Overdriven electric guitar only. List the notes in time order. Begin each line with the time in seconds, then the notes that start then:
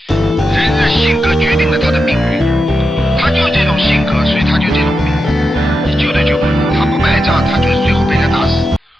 0.10 E3
0.39 G4
0.67 D4
0.95 A#3
1.24 G4
1.52 D4
1.81 A#3
2.10 A#3
2.39 E3
2.68 G4
2.97 E4
3.26 B3
3.55 F#3
3.83 A3
4.12 F#3
4.41 F#3
4.70 E3
4.99 D4
5.28 B3
5.57 E3
5.86 D4
6.15 B3
6.43 E3
6.72 E3
7.00 G3
7.28 E4
7.58 B3
7.87 G3
8.15 E4
8.45 B3
8.72 G3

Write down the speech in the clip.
嗯。人的性格决定了他的命运，他就这种性格，所以他就这种命，你救都救不了，嗯。他不卖账，他就是最后被人家打死，